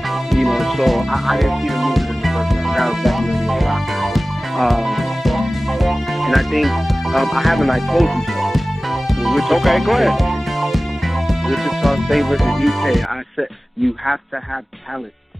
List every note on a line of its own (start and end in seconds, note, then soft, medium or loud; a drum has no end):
0.03 0.25 C3 medium
0.03 0.20 E4 medium
0.03 1.38 E4 medium
0.03 0.18 G4 loud
0.03 0.17 B4 loud
0.03 1.38 E5 medium
0.03 open hi-hat medium
0.18 muted clean electric guitar stroke soft
0.31 0.53 C2 medium
0.31 muted clean electric guitar stroke soft
0.31 kick loud
0.31 closed hi-hat medium
0.31 muted conga medium
0.46 0.57 E4 medium
0.46 0.58 G4 medium
0.46 0.59 B4 medium
0.59 0.70 C3 medium
0.59 0.72 E4 medium
0.59 0.72 G4 medium
0.59 0.72 B4 medium
0.59 open hi-hat medium
0.59 muted conga soft
0.59 low conga medium
0.73 0.84 C3 loud
0.73 muted clean electric guitar stroke soft
0.86 1.08 C2 loud
0.86 1.02 E4 medium
0.86 1.01 G4 medium
0.86 1.00 B4 medium
0.86 kick medium
0.86 snare loud
0.86 closed hi-hat medium
0.86 high conga medium
0.99 muted clean electric guitar stroke soft
0.99 high conga medium
1.14 1.35 C#2 medium
1.14 muted clean electric guitar stroke soft
1.14 snare soft
1.14 open hi-hat medium
1.30 1.41 E4 soft
1.30 1.41 G4 medium
1.30 1.40 C5 medium
1.41 1.62 D2 medium
1.41 2.21 F4 medium
1.41 1.58 F4 medium
1.41 1.56 A4 medium
1.41 1.55 C5 medium
1.41 2.22 F5 medium
1.41 kick loud
1.41 closed hi-hat medium
1.41 muted conga soft
1.56 muted clean electric guitar stroke soft
1.68 1.90 D3 medium
1.68 1.81 F4 medium
1.68 1.82 A4 medium
1.68 1.81 C5 medium
1.68 open hi-hat medium
1.68 muted conga soft
1.82 1.95 F4 medium
1.82 1.95 A4 medium
1.82 1.94 C5 medium
1.96 2.17 D2 medium
1.96 kick loud
1.96 snare loud
1.96 closed hi-hat medium
1.96 high conga medium
2.10 muted clean electric guitar stroke soft
2.23 2.45 E2 loud
2.23 3.57 E4 medium
2.23 2.40 E4 medium
2.23 2.38 G4 loud
2.23 2.38 B4 loud
2.23 3.58 E5 medium
2.23 open hi-hat medium
2.23 low conga medium
2.39 muted clean electric guitar stroke soft
2.50 2.72 E2 medium
2.50 muted clean electric guitar stroke soft
2.50 kick loud
2.50 closed hi-hat medium
2.50 muted conga medium
2.65 2.77 E4 medium
2.65 2.78 G4 medium
2.65 2.78 B4 medium
2.78 2.90 E3 medium
2.78 2.91 E4 medium
2.78 2.91 G4 medium
2.78 2.92 B4 medium
2.78 open hi-hat medium
2.78 muted conga soft
2.93 3.03 E3 loud
2.93 muted clean electric guitar stroke soft
3.05 3.27 F1 medium
3.05 3.26 E4 medium
3.05 3.20 G4 medium
3.05 3.20 B4 medium
3.05 kick medium
3.05 snare medium
3.05 closed hi-hat medium
3.05 high conga medium
3.18 muted clean electric guitar stroke medium
3.18 high conga medium
3.33 3.54 F#1 medium
3.33 muted clean electric guitar stroke soft
3.33 open hi-hat medium
3.49 3.60 E4 soft
3.49 3.60 G4 medium
3.49 3.59 C5 medium
3.60 3.82 G1 medium
3.60 4.41 D4 medium
3.60 3.77 F4 medium
3.60 3.75 A4 medium
3.60 3.74 B4 medium
3.60 4.41 D5 medium
3.60 kick loud
3.60 closed hi-hat medium
3.75 muted clean electric guitar stroke soft
3.88 4.09 G2 medium
3.88 4.01 F4 medium
3.88 4.01 A4 medium
3.88 4.01 B4 medium
3.88 open hi-hat medium
3.88 muted conga soft
4.02 4.14 F4 medium
4.02 4.14 A4 medium
4.02 4.14 B4 medium
4.15 4.37 G1 loud
4.15 kick loud
4.15 snare loud
4.15 closed hi-hat medium
4.15 high conga medium
4.30 muted clean electric guitar stroke medium
4.42 4.64 C3 medium
4.42 4.59 C4 medium
4.42 5.77 E4 medium
4.42 4.58 E4 medium
4.42 4.57 B4 medium
4.42 5.77 E5 medium
4.42 open hi-hat medium
4.58 muted clean electric guitar stroke soft
4.70 4.91 C3 medium
4.70 muted clean electric guitar stroke soft
4.70 kick loud
4.70 closed hi-hat medium
4.70 muted conga medium
4.85 4.98 C4 medium
4.85 4.98 E4 medium
4.85 4.99 B4 medium
4.97 5.19 C3 loud
4.97 5.11 C4 medium
4.97 5.11 E4 medium
4.97 5.12 B4 medium
4.97 open hi-hat medium
4.97 muted conga soft
4.97 low conga medium
5.14 muted clean electric guitar stroke soft
5.25 5.47 C2 medium
5.25 5.46 C4 medium
5.25 5.41 E4 medium
5.25 5.40 B4 medium
5.25 kick medium
5.25 snare medium
5.25 closed hi-hat medium
5.25 high conga medium
5.39 muted clean electric guitar stroke soft
5.39 high conga medium
5.53 5.74 C#2 medium
5.53 muted clean electric guitar stroke soft
5.53 snare soft
5.53 open hi-hat medium
5.68 5.79 C4 soft
5.68 5.79 E4 medium
5.68 5.79 C5 medium
5.80 6.02 D2 medium
5.80 5.96 F4 medium
5.80 6.61 F4 medium
5.80 5.95 A4 medium
5.80 5.94 C5 medium
5.80 6.61 F5 medium
5.80 kick loud
5.80 closed hi-hat medium
5.80 muted conga soft
5.95 muted clean electric guitar stroke soft
6.07 6.29 D3 medium
6.07 6.20 F4 medium
6.07 6.21 A4 medium
6.07 6.21 C5 medium
6.07 open hi-hat medium
6.07 muted conga soft
6.22 6.34 F4 soft
6.22 6.34 A4 medium
6.22 6.33 C5 medium
6.35 6.56 D2 medium
6.35 kick loud
6.35 snare loud
6.35 closed hi-hat medium
6.35 high conga medium
6.50 muted clean electric guitar stroke soft
6.63 6.84 E2 medium
6.63 6.79 E4 medium
6.63 7.97 G4 medium
6.63 6.78 G4 loud
6.63 6.77 B4 loud
6.63 7.97 G5 medium
6.63 open hi-hat medium
6.63 low conga medium
6.78 muted clean electric guitar stroke medium
6.90 7.11 E2 medium
6.90 muted clean electric guitar stroke soft
6.90 kick loud
6.90 closed hi-hat medium
6.90 muted conga medium
7.05 7.17 E4 medium
7.05 7.17 G4 medium
7.05 7.18 B4 medium
7.17 7.29 E3 loud
7.17 7.31 E4 medium
7.17 7.31 G4 medium
7.17 7.31 B4 medium
7.17 open hi-hat medium
7.17 muted conga soft
7.32 7.42 E3 medium
7.32 muted clean electric guitar stroke soft
7.44 7.66 F1 medium
7.44 7.62 E4 medium
7.44 7.59 G4 medium
7.44 7.59 B4 loud
7.44 kick medium
7.44 snare loud
7.44 closed hi-hat medium
7.44 high conga medium
7.59 muted clean electric guitar stroke soft
7.59 high conga medium
7.72 7.94 F#1 medium
7.72 muted clean electric guitar stroke soft
7.72 open hi-hat medium
7.88 8.00 E4 soft
7.88 7.99 G4 medium
7.88 7.99 C5 medium
8.00 8.21 G1 loud
8.00 8.16 F4 medium
8.00 8.81 A4 medium
8.00 8.15 A4 medium
8.00 8.14 B4 medium
8.00 8.81 A5 medium
8.00 kick loud
8.00 closed hi-hat medium
8.15 muted clean electric guitar stroke soft
8.27 8.48 G2 medium
8.27 8.40 F4 medium
8.27 8.41 A4 medium
8.27 8.41 B4 medium
8.27 open hi-hat medium
8.27 muted conga soft
8.42 8.54 F4 soft
8.42 8.54 A4 medium
8.42 8.53 B4 medium
8.55 8.76 G1 medium
8.55 kick loud
8.55 snare loud
8.55 closed hi-hat medium
8.55 high conga medium
8.69 muted clean electric guitar stroke soft
8.83 9.04 C3 medium
8.83 8.99 C4 medium
8.83 8.98 E4 medium
8.83 10.17 G4 medium
8.83 8.97 B4 loud
8.83 10.17 G5 medium
8.83 open hi-hat medium
8.98 muted clean electric guitar stroke soft
9.09 9.31 C2 medium
9.09 muted clean electric guitar stroke soft
9.09 kick loud
9.09 closed hi-hat medium
9.09 muted conga medium
9.25 9.37 C4 medium
9.25 9.37 E4 medium
9.25 9.38 B4 medium
9.37 9.48 C3 loud
9.37 9.50 C4 medium
9.37 9.51 E4 medium
9.37 9.51 B4 medium
9.37 open hi-hat medium
9.37 muted conga soft
9.37 low conga medium
9.51 9.62 C3 medium
9.51 muted clean electric guitar stroke soft
9.64 9.86 C2 medium
9.64 9.81 C4 medium
9.64 9.79 E4 medium
9.64 9.78 B4 medium
9.64 kick medium
9.64 snare medium
9.64 closed hi-hat medium
9.64 high conga medium
9.77 muted clean electric guitar stroke soft
9.77 high conga medium
9.92 10.14 C#2 medium
9.92 muted clean electric guitar stroke soft
9.92 open hi-hat medium
10.07 10.19 C4 medium
10.07 10.19 E4 medium
10.07 10.18 C5 medium
10.19 10.41 D2 medium
10.19 11.00 F4 medium
10.19 10.36 F4 medium
10.19 10.34 A4 medium
10.19 10.32 C5 medium
10.19 11.00 F5 medium
10.19 kick loud
10.19 closed hi-hat medium
10.19 muted conga soft
10.33 muted clean electric guitar stroke soft
10.46 10.68 D3 loud
10.46 10.60 F4 medium
10.46 10.60 A4 medium
10.46 10.60 C5 medium
10.46 open hi-hat medium
10.46 muted conga soft
10.62 10.74 F4 soft
10.62 10.73 A4 soft
10.62 10.73 C5 medium
10.73 10.95 D2 medium
10.73 kick loud
10.73 snare loud
10.73 closed hi-hat medium
10.73 high conga medium
10.89 muted clean electric guitar stroke medium
11.02 11.23 E2 medium
11.02 11.18 C4 medium
11.02 12.37 E4 medium
11.02 11.17 E4 medium
11.02 11.16 B4 medium
11.02 12.37 E5 medium
11.02 open hi-hat medium
11.02 low conga medium
11.17 muted clean electric guitar stroke soft
11.29 11.51 E2 loud
11.29 muted clean electric guitar stroke soft
11.29 kick loud
11.29 closed hi-hat medium
11.29 muted conga medium
11.44 11.56 C4 medium
11.44 11.57 E4 medium
11.44 11.57 B4 medium
11.57 11.68 E3 medium
11.57 11.70 C4 medium
11.57 11.70 E4 medium
11.57 11.70 B4 medium
11.57 open hi-hat medium
11.57 muted conga soft
11.71 11.82 E3 medium
11.71 muted clean electric guitar stroke soft
11.83 12.05 F1 medium
11.83 muted clean electric guitar stroke soft
11.83 kick medium
11.83 snare loud
11.83 closed hi-hat medium
11.83 high conga medium
11.97 muted clean electric guitar stroke soft
11.97 high conga medium
12.11 12.33 F#1 medium
12.11 12.28 C4 medium
12.11 12.26 E4 medium
12.11 12.25 B4 medium
12.11 open hi-hat medium
12.27 muted clean electric guitar stroke soft
12.39 12.61 G1 medium
12.39 13.05 D4 medium
12.39 12.56 F4 medium
12.39 12.54 A4 medium
12.39 12.53 B4 medium
12.39 13.05 D5 medium
12.39 kick loud
12.39 closed hi-hat medium
12.54 muted clean electric guitar stroke soft
12.66 12.89 G2 loud
12.66 12.80 F4 medium
12.66 12.80 A4 medium
12.66 12.80 B4 medium
12.66 open hi-hat medium
12.66 muted conga soft
12.81 12.93 F4 medium
12.81 12.93 A4 medium
12.81 12.93 B4 medium
12.94 13.05 G1 medium
12.94 kick loud
12.94 snare loud
12.94 closed hi-hat medium
12.94 high conga medium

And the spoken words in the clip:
You know, so I, I didn't see them losing in the first round. That was definitely a shocker. Um, and I think um, I haven't I told you so. With Wichita okay, go State, ahead. Wichita State versus UK. I said you have to have talent.